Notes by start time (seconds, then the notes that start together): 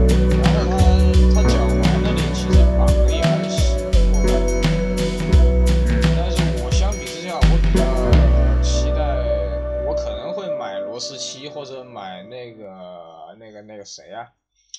Already playing: B1 B2 F#3 A3 D4 F#4 A4 B4 C#5
0.09 B4, snare, open hi-hat, shaker
0.30 snare, shaker
0.43 snare, open hi-hat, shaker
0.78 D2, kick, open hi-hat, shaker
0.99 shaker
1.13 B1, open hi-hat, shaker
1.35 triangle
1.45 B2 A3, shaker
1.49 D4, open hi-hat
1.54 C#5
1.69 shaker
1.83 snare, open hi-hat, shaker
2.05 snare
2.18 snare, open hi-hat, shaker
2.38 shaker
2.50 B1 F#3, kick, open hi-hat, shaker
2.54 B3 D5
2.59 E4
2.87 kick, open hi-hat, shaker
3.08 E5, triangle, shaker
3.23 snare, open hi-hat, shaker
3.44 closed hi-hat
3.58 C#5, kick, open hi-hat, shaker
3.78 shaker
3.93 F#1 B4, open hi-hat, shaker
4.14 triangle
4.24 F#3, open hi-hat, shaker
4.29 B3
4.33 E4
4.48 triangle, shaker
4.63 snare, open hi-hat, shaker
4.97 snare, open hi-hat, shaker
5.18 snare, shaker
5.29 B1 F#3, kick, open hi-hat
5.33 B3, shaker
5.38 E4
5.67 snare, open hi-hat, shaker
5.87 snare, shaker
6.01 snare, open hi-hat, shaker
6.36 snare, open hi-hat, shaker
6.57 closed hi-hat, shaker
6.71 kick, open hi-hat, shaker
6.92 triangle
7.06 open hi-hat, shaker
7.28 shaker
7.42 F#1, snare, open hi-hat, shaker
7.64 snare
7.74 F#3 B3, snare, open hi-hat, shaker
7.79 E4
7.97 shaker
8.05 B2
8.09 B1 A3
8.13 D4 D5, snare
8.19 D5